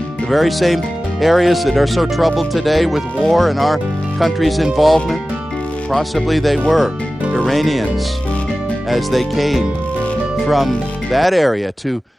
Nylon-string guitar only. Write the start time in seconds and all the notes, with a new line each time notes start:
Already playing: D3 A3
0.00 D4 F#4
0.40 D#3 G3 A#3 D#4 G4
0.83 G3 A#3 D#4 G4
1.04 G3 A#3 D#4 G4
1.25 muted nylon-string guitar stroke
1.46 F3 A3 C4 F4
1.67 F3 A3 C4 F4
2.09 D3 G3 D4 F4
2.52 D3 G3 D4 F4
2.73 G3 D4 F4
2.96 muted nylon-string guitar stroke
3.17 G3 A#3 D#4 G4
3.39 G3 A#3 D#4 G4
3.80 B2 D3 G3 B3 G4
4.23 D3 G3 B3 G4
4.44 D3 G3 B3 G4
4.86 D#3 A#3 C4 G4
5.08 A#3 C4 G4
5.50 D3 A3 D4 F#4
5.92 D3 A3 D4 F#4
6.14 A3 D4 F#4
6.34 muted nylon-string guitar stroke
6.55 A3 D4 F#4
6.76 D3 A3 D4 F#4
7.19 D3 G3 A#3 D4 A4
7.62 G3 A#3 D4 A4
7.83 G3 A#3 D4 A4
8.04 muted nylon-string guitar stroke
8.25 D#3 G3 D4 G4
8.46 D#3 G3 D4 G4
8.89 D3 G3 A#3 D4 A4
9.32 G3 A#3 D4 A4
9.53 G3 A#3 D4 A4
9.74 muted nylon-string guitar stroke
9.95 A3 C4 F#4
10.15 D3 A3 C4 F#4
10.58 D3 G3 A#3 D4 A4
11.01 G3 A#3 D4 A4
11.22 D4 A4